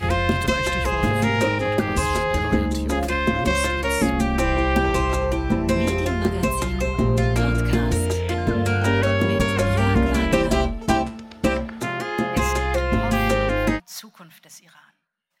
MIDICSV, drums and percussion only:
0, 0, Header, 1, 2, 480
1, 0, Start_track
1, 0, Key_signature, -4, "minor"
1, 0, Tempo, 371747
1, 1817, Time_signature, 4, 2, 24, 8
1, 17820, End_track
2, 0, Start_track
2, 0, Title_t, "Drums"
2, 134, Note_on_c, 9, 63, 34
2, 135, Note_on_c, 9, 70, 28
2, 263, Note_off_c, 9, 63, 0
2, 264, Note_off_c, 9, 70, 0
2, 374, Note_on_c, 9, 63, 87
2, 375, Note_on_c, 9, 60, 54
2, 380, Note_on_c, 9, 70, 29
2, 503, Note_off_c, 9, 63, 0
2, 504, Note_off_c, 9, 60, 0
2, 509, Note_off_c, 9, 70, 0
2, 614, Note_on_c, 9, 63, 81
2, 616, Note_on_c, 9, 70, 68
2, 618, Note_on_c, 9, 60, 29
2, 743, Note_off_c, 9, 63, 0
2, 746, Note_off_c, 9, 70, 0
2, 747, Note_off_c, 9, 60, 0
2, 857, Note_on_c, 9, 70, 83
2, 858, Note_on_c, 9, 63, 33
2, 860, Note_on_c, 9, 60, 64
2, 986, Note_off_c, 9, 70, 0
2, 987, Note_off_c, 9, 63, 0
2, 989, Note_off_c, 9, 60, 0
2, 1094, Note_on_c, 9, 63, 32
2, 1099, Note_on_c, 9, 70, 24
2, 1101, Note_on_c, 9, 60, 30
2, 1223, Note_off_c, 9, 63, 0
2, 1228, Note_off_c, 9, 70, 0
2, 1231, Note_off_c, 9, 60, 0
2, 1332, Note_on_c, 9, 63, 73
2, 1339, Note_on_c, 9, 60, 29
2, 1339, Note_on_c, 9, 61, 72
2, 1342, Note_on_c, 9, 70, 27
2, 1461, Note_off_c, 9, 63, 0
2, 1468, Note_off_c, 9, 60, 0
2, 1468, Note_off_c, 9, 61, 0
2, 1472, Note_off_c, 9, 70, 0
2, 1577, Note_on_c, 9, 63, 83
2, 1580, Note_on_c, 9, 70, 65
2, 1581, Note_on_c, 9, 60, 32
2, 1706, Note_off_c, 9, 63, 0
2, 1709, Note_off_c, 9, 70, 0
2, 1710, Note_off_c, 9, 60, 0
2, 1818, Note_on_c, 9, 70, 75
2, 1819, Note_on_c, 9, 60, 58
2, 1819, Note_on_c, 9, 63, 33
2, 1947, Note_off_c, 9, 70, 0
2, 1948, Note_off_c, 9, 60, 0
2, 1948, Note_off_c, 9, 63, 0
2, 2060, Note_on_c, 9, 70, 29
2, 2065, Note_on_c, 9, 63, 34
2, 2189, Note_off_c, 9, 70, 0
2, 2195, Note_off_c, 9, 63, 0
2, 2299, Note_on_c, 9, 60, 57
2, 2304, Note_on_c, 9, 70, 26
2, 2305, Note_on_c, 9, 63, 88
2, 2428, Note_off_c, 9, 60, 0
2, 2433, Note_off_c, 9, 70, 0
2, 2434, Note_off_c, 9, 63, 0
2, 2540, Note_on_c, 9, 70, 72
2, 2542, Note_on_c, 9, 60, 33
2, 2669, Note_off_c, 9, 70, 0
2, 2671, Note_off_c, 9, 60, 0
2, 2776, Note_on_c, 9, 70, 82
2, 2782, Note_on_c, 9, 60, 65
2, 2790, Note_on_c, 9, 63, 32
2, 2906, Note_off_c, 9, 70, 0
2, 2911, Note_off_c, 9, 60, 0
2, 2919, Note_off_c, 9, 63, 0
2, 3021, Note_on_c, 9, 70, 24
2, 3024, Note_on_c, 9, 60, 31
2, 3025, Note_on_c, 9, 63, 32
2, 3150, Note_off_c, 9, 70, 0
2, 3153, Note_off_c, 9, 60, 0
2, 3154, Note_off_c, 9, 63, 0
2, 3261, Note_on_c, 9, 70, 27
2, 3264, Note_on_c, 9, 63, 83
2, 3265, Note_on_c, 9, 60, 29
2, 3265, Note_on_c, 9, 61, 69
2, 3390, Note_off_c, 9, 70, 0
2, 3393, Note_off_c, 9, 63, 0
2, 3394, Note_off_c, 9, 60, 0
2, 3394, Note_off_c, 9, 61, 0
2, 3502, Note_on_c, 9, 70, 62
2, 3504, Note_on_c, 9, 60, 29
2, 3631, Note_off_c, 9, 70, 0
2, 3633, Note_off_c, 9, 60, 0
2, 3737, Note_on_c, 9, 70, 81
2, 3741, Note_on_c, 9, 60, 64
2, 3745, Note_on_c, 9, 63, 33
2, 3867, Note_off_c, 9, 70, 0
2, 3870, Note_off_c, 9, 60, 0
2, 3874, Note_off_c, 9, 63, 0
2, 3983, Note_on_c, 9, 70, 28
2, 3984, Note_on_c, 9, 63, 33
2, 4112, Note_off_c, 9, 70, 0
2, 4113, Note_off_c, 9, 63, 0
2, 4221, Note_on_c, 9, 70, 29
2, 4224, Note_on_c, 9, 60, 53
2, 4228, Note_on_c, 9, 63, 85
2, 4350, Note_off_c, 9, 70, 0
2, 4353, Note_off_c, 9, 60, 0
2, 4357, Note_off_c, 9, 63, 0
2, 4460, Note_on_c, 9, 70, 67
2, 4463, Note_on_c, 9, 60, 29
2, 4466, Note_on_c, 9, 63, 85
2, 4590, Note_off_c, 9, 70, 0
2, 4592, Note_off_c, 9, 60, 0
2, 4595, Note_off_c, 9, 63, 0
2, 4700, Note_on_c, 9, 60, 60
2, 4702, Note_on_c, 9, 70, 87
2, 4708, Note_on_c, 9, 63, 31
2, 4829, Note_off_c, 9, 60, 0
2, 4831, Note_off_c, 9, 70, 0
2, 4838, Note_off_c, 9, 63, 0
2, 4942, Note_on_c, 9, 60, 30
2, 4943, Note_on_c, 9, 70, 26
2, 4945, Note_on_c, 9, 63, 34
2, 5071, Note_off_c, 9, 60, 0
2, 5072, Note_off_c, 9, 70, 0
2, 5075, Note_off_c, 9, 63, 0
2, 5182, Note_on_c, 9, 60, 30
2, 5182, Note_on_c, 9, 61, 71
2, 5183, Note_on_c, 9, 70, 31
2, 5184, Note_on_c, 9, 63, 77
2, 5312, Note_off_c, 9, 60, 0
2, 5312, Note_off_c, 9, 61, 0
2, 5312, Note_off_c, 9, 70, 0
2, 5313, Note_off_c, 9, 63, 0
2, 5420, Note_on_c, 9, 60, 32
2, 5422, Note_on_c, 9, 63, 80
2, 5422, Note_on_c, 9, 70, 66
2, 5549, Note_off_c, 9, 60, 0
2, 5551, Note_off_c, 9, 63, 0
2, 5552, Note_off_c, 9, 70, 0
2, 5659, Note_on_c, 9, 60, 64
2, 5670, Note_on_c, 9, 70, 85
2, 5788, Note_off_c, 9, 60, 0
2, 5799, Note_off_c, 9, 70, 0
2, 5906, Note_on_c, 9, 63, 34
2, 5909, Note_on_c, 9, 70, 28
2, 6036, Note_off_c, 9, 63, 0
2, 6038, Note_off_c, 9, 70, 0
2, 6142, Note_on_c, 9, 60, 53
2, 6146, Note_on_c, 9, 63, 89
2, 6151, Note_on_c, 9, 70, 27
2, 6271, Note_off_c, 9, 60, 0
2, 6275, Note_off_c, 9, 63, 0
2, 6280, Note_off_c, 9, 70, 0
2, 6384, Note_on_c, 9, 60, 31
2, 6392, Note_on_c, 9, 70, 68
2, 6513, Note_off_c, 9, 60, 0
2, 6521, Note_off_c, 9, 70, 0
2, 6622, Note_on_c, 9, 60, 66
2, 6629, Note_on_c, 9, 63, 32
2, 6630, Note_on_c, 9, 70, 80
2, 6751, Note_off_c, 9, 60, 0
2, 6759, Note_off_c, 9, 63, 0
2, 6759, Note_off_c, 9, 70, 0
2, 6865, Note_on_c, 9, 60, 31
2, 6870, Note_on_c, 9, 63, 31
2, 6873, Note_on_c, 9, 70, 25
2, 6995, Note_off_c, 9, 60, 0
2, 6999, Note_off_c, 9, 63, 0
2, 7002, Note_off_c, 9, 70, 0
2, 7105, Note_on_c, 9, 63, 76
2, 7106, Note_on_c, 9, 60, 30
2, 7106, Note_on_c, 9, 61, 71
2, 7108, Note_on_c, 9, 70, 29
2, 7235, Note_off_c, 9, 60, 0
2, 7235, Note_off_c, 9, 61, 0
2, 7235, Note_off_c, 9, 63, 0
2, 7237, Note_off_c, 9, 70, 0
2, 7343, Note_on_c, 9, 63, 68
2, 7347, Note_on_c, 9, 70, 65
2, 7348, Note_on_c, 9, 60, 31
2, 7472, Note_off_c, 9, 63, 0
2, 7476, Note_off_c, 9, 70, 0
2, 7477, Note_off_c, 9, 60, 0
2, 7585, Note_on_c, 9, 60, 64
2, 7585, Note_on_c, 9, 70, 85
2, 7714, Note_off_c, 9, 60, 0
2, 7714, Note_off_c, 9, 70, 0
2, 7824, Note_on_c, 9, 70, 29
2, 7827, Note_on_c, 9, 63, 35
2, 7953, Note_off_c, 9, 70, 0
2, 7956, Note_off_c, 9, 63, 0
2, 8061, Note_on_c, 9, 70, 25
2, 8066, Note_on_c, 9, 60, 55
2, 8066, Note_on_c, 9, 63, 86
2, 8190, Note_off_c, 9, 70, 0
2, 8195, Note_off_c, 9, 63, 0
2, 8196, Note_off_c, 9, 60, 0
2, 8303, Note_on_c, 9, 70, 69
2, 8304, Note_on_c, 9, 60, 31
2, 8306, Note_on_c, 9, 63, 86
2, 8432, Note_off_c, 9, 70, 0
2, 8433, Note_off_c, 9, 60, 0
2, 8435, Note_off_c, 9, 63, 0
2, 8542, Note_on_c, 9, 70, 82
2, 8545, Note_on_c, 9, 60, 67
2, 8545, Note_on_c, 9, 63, 32
2, 8672, Note_off_c, 9, 70, 0
2, 8674, Note_off_c, 9, 60, 0
2, 8674, Note_off_c, 9, 63, 0
2, 8783, Note_on_c, 9, 70, 27
2, 8784, Note_on_c, 9, 60, 33
2, 8787, Note_on_c, 9, 63, 31
2, 8912, Note_off_c, 9, 70, 0
2, 8913, Note_off_c, 9, 60, 0
2, 8916, Note_off_c, 9, 63, 0
2, 9022, Note_on_c, 9, 60, 30
2, 9022, Note_on_c, 9, 61, 68
2, 9022, Note_on_c, 9, 70, 28
2, 9024, Note_on_c, 9, 63, 79
2, 9151, Note_off_c, 9, 60, 0
2, 9151, Note_off_c, 9, 61, 0
2, 9151, Note_off_c, 9, 70, 0
2, 9154, Note_off_c, 9, 63, 0
2, 9260, Note_on_c, 9, 70, 66
2, 9262, Note_on_c, 9, 60, 30
2, 9271, Note_on_c, 9, 63, 80
2, 9389, Note_off_c, 9, 70, 0
2, 9391, Note_off_c, 9, 60, 0
2, 9400, Note_off_c, 9, 63, 0
2, 9500, Note_on_c, 9, 60, 64
2, 9506, Note_on_c, 9, 63, 35
2, 9506, Note_on_c, 9, 70, 80
2, 9629, Note_off_c, 9, 60, 0
2, 9635, Note_off_c, 9, 63, 0
2, 9635, Note_off_c, 9, 70, 0
2, 9745, Note_on_c, 9, 70, 27
2, 9749, Note_on_c, 9, 63, 33
2, 9874, Note_off_c, 9, 70, 0
2, 9878, Note_off_c, 9, 63, 0
2, 9979, Note_on_c, 9, 60, 53
2, 9980, Note_on_c, 9, 63, 91
2, 9987, Note_on_c, 9, 70, 26
2, 10108, Note_off_c, 9, 60, 0
2, 10109, Note_off_c, 9, 63, 0
2, 10116, Note_off_c, 9, 70, 0
2, 10219, Note_on_c, 9, 60, 31
2, 10223, Note_on_c, 9, 70, 70
2, 10348, Note_off_c, 9, 60, 0
2, 10352, Note_off_c, 9, 70, 0
2, 10456, Note_on_c, 9, 60, 64
2, 10461, Note_on_c, 9, 63, 33
2, 10467, Note_on_c, 9, 70, 86
2, 10585, Note_off_c, 9, 60, 0
2, 10590, Note_off_c, 9, 63, 0
2, 10596, Note_off_c, 9, 70, 0
2, 10699, Note_on_c, 9, 60, 33
2, 10699, Note_on_c, 9, 63, 32
2, 10707, Note_on_c, 9, 70, 29
2, 10828, Note_off_c, 9, 60, 0
2, 10828, Note_off_c, 9, 63, 0
2, 10836, Note_off_c, 9, 70, 0
2, 10936, Note_on_c, 9, 63, 77
2, 10938, Note_on_c, 9, 60, 32
2, 10938, Note_on_c, 9, 61, 71
2, 10942, Note_on_c, 9, 70, 29
2, 11066, Note_off_c, 9, 63, 0
2, 11067, Note_off_c, 9, 60, 0
2, 11067, Note_off_c, 9, 61, 0
2, 11071, Note_off_c, 9, 70, 0
2, 11178, Note_on_c, 9, 60, 32
2, 11179, Note_on_c, 9, 70, 70
2, 11307, Note_off_c, 9, 60, 0
2, 11308, Note_off_c, 9, 70, 0
2, 11418, Note_on_c, 9, 60, 60
2, 11422, Note_on_c, 9, 63, 36
2, 11422, Note_on_c, 9, 70, 81
2, 11547, Note_off_c, 9, 60, 0
2, 11551, Note_off_c, 9, 63, 0
2, 11551, Note_off_c, 9, 70, 0
2, 11659, Note_on_c, 9, 63, 34
2, 11660, Note_on_c, 9, 70, 29
2, 11788, Note_off_c, 9, 63, 0
2, 11789, Note_off_c, 9, 70, 0
2, 11896, Note_on_c, 9, 60, 58
2, 11896, Note_on_c, 9, 63, 85
2, 11901, Note_on_c, 9, 70, 26
2, 12025, Note_off_c, 9, 60, 0
2, 12026, Note_off_c, 9, 63, 0
2, 12031, Note_off_c, 9, 70, 0
2, 12135, Note_on_c, 9, 63, 82
2, 12136, Note_on_c, 9, 60, 32
2, 12144, Note_on_c, 9, 70, 76
2, 12265, Note_off_c, 9, 60, 0
2, 12265, Note_off_c, 9, 63, 0
2, 12273, Note_off_c, 9, 70, 0
2, 12377, Note_on_c, 9, 60, 71
2, 12379, Note_on_c, 9, 63, 31
2, 12380, Note_on_c, 9, 70, 84
2, 12506, Note_off_c, 9, 60, 0
2, 12508, Note_off_c, 9, 63, 0
2, 12509, Note_off_c, 9, 70, 0
2, 12617, Note_on_c, 9, 60, 34
2, 12617, Note_on_c, 9, 63, 32
2, 12623, Note_on_c, 9, 70, 25
2, 12746, Note_off_c, 9, 63, 0
2, 12747, Note_off_c, 9, 60, 0
2, 12752, Note_off_c, 9, 70, 0
2, 12857, Note_on_c, 9, 60, 33
2, 12857, Note_on_c, 9, 61, 74
2, 12859, Note_on_c, 9, 63, 75
2, 12865, Note_on_c, 9, 70, 28
2, 12986, Note_off_c, 9, 60, 0
2, 12986, Note_off_c, 9, 61, 0
2, 12988, Note_off_c, 9, 63, 0
2, 12994, Note_off_c, 9, 70, 0
2, 13094, Note_on_c, 9, 63, 82
2, 13097, Note_on_c, 9, 60, 32
2, 13100, Note_on_c, 9, 70, 65
2, 13223, Note_off_c, 9, 63, 0
2, 13226, Note_off_c, 9, 60, 0
2, 13229, Note_off_c, 9, 70, 0
2, 13331, Note_on_c, 9, 63, 90
2, 13336, Note_on_c, 9, 61, 90
2, 13338, Note_on_c, 9, 70, 92
2, 13461, Note_off_c, 9, 63, 0
2, 13466, Note_off_c, 9, 61, 0
2, 13467, Note_off_c, 9, 70, 0
2, 13574, Note_on_c, 9, 61, 96
2, 13574, Note_on_c, 9, 63, 97
2, 13575, Note_on_c, 9, 70, 101
2, 13703, Note_off_c, 9, 61, 0
2, 13703, Note_off_c, 9, 63, 0
2, 13704, Note_off_c, 9, 70, 0
2, 14053, Note_on_c, 9, 61, 89
2, 14053, Note_on_c, 9, 63, 87
2, 14062, Note_on_c, 9, 70, 106
2, 14182, Note_off_c, 9, 63, 0
2, 14183, Note_off_c, 9, 61, 0
2, 14191, Note_off_c, 9, 70, 0
2, 14772, Note_on_c, 9, 61, 82
2, 14775, Note_on_c, 9, 70, 95
2, 14778, Note_on_c, 9, 63, 96
2, 14902, Note_off_c, 9, 61, 0
2, 14904, Note_off_c, 9, 70, 0
2, 14907, Note_off_c, 9, 63, 0
2, 15252, Note_on_c, 9, 70, 86
2, 15255, Note_on_c, 9, 60, 62
2, 15258, Note_on_c, 9, 63, 34
2, 15381, Note_off_c, 9, 70, 0
2, 15384, Note_off_c, 9, 60, 0
2, 15387, Note_off_c, 9, 63, 0
2, 15496, Note_on_c, 9, 63, 31
2, 15496, Note_on_c, 9, 70, 29
2, 15625, Note_off_c, 9, 70, 0
2, 15626, Note_off_c, 9, 63, 0
2, 15730, Note_on_c, 9, 60, 54
2, 15732, Note_on_c, 9, 63, 91
2, 15732, Note_on_c, 9, 70, 28
2, 15860, Note_off_c, 9, 60, 0
2, 15861, Note_off_c, 9, 63, 0
2, 15861, Note_off_c, 9, 70, 0
2, 15970, Note_on_c, 9, 63, 83
2, 15970, Note_on_c, 9, 70, 69
2, 15972, Note_on_c, 9, 60, 33
2, 16099, Note_off_c, 9, 63, 0
2, 16099, Note_off_c, 9, 70, 0
2, 16101, Note_off_c, 9, 60, 0
2, 16210, Note_on_c, 9, 60, 61
2, 16210, Note_on_c, 9, 70, 87
2, 16211, Note_on_c, 9, 63, 31
2, 16339, Note_off_c, 9, 60, 0
2, 16339, Note_off_c, 9, 70, 0
2, 16340, Note_off_c, 9, 63, 0
2, 16447, Note_on_c, 9, 70, 27
2, 16452, Note_on_c, 9, 60, 32
2, 16453, Note_on_c, 9, 63, 33
2, 16576, Note_off_c, 9, 70, 0
2, 16581, Note_off_c, 9, 60, 0
2, 16582, Note_off_c, 9, 63, 0
2, 16692, Note_on_c, 9, 63, 84
2, 16692, Note_on_c, 9, 70, 29
2, 16695, Note_on_c, 9, 60, 33
2, 16695, Note_on_c, 9, 61, 76
2, 16821, Note_off_c, 9, 70, 0
2, 16822, Note_off_c, 9, 63, 0
2, 16824, Note_off_c, 9, 60, 0
2, 16824, Note_off_c, 9, 61, 0
2, 16933, Note_on_c, 9, 70, 69
2, 16934, Note_on_c, 9, 60, 32
2, 16935, Note_on_c, 9, 63, 82
2, 17062, Note_off_c, 9, 70, 0
2, 17063, Note_off_c, 9, 60, 0
2, 17064, Note_off_c, 9, 63, 0
2, 17168, Note_on_c, 9, 70, 77
2, 17172, Note_on_c, 9, 60, 60
2, 17175, Note_on_c, 9, 63, 36
2, 17297, Note_off_c, 9, 70, 0
2, 17301, Note_off_c, 9, 60, 0
2, 17304, Note_off_c, 9, 63, 0
2, 17412, Note_on_c, 9, 70, 29
2, 17416, Note_on_c, 9, 63, 35
2, 17541, Note_off_c, 9, 70, 0
2, 17545, Note_off_c, 9, 63, 0
2, 17651, Note_on_c, 9, 60, 50
2, 17651, Note_on_c, 9, 70, 27
2, 17654, Note_on_c, 9, 63, 86
2, 17780, Note_off_c, 9, 60, 0
2, 17780, Note_off_c, 9, 70, 0
2, 17783, Note_off_c, 9, 63, 0
2, 17820, End_track
0, 0, End_of_file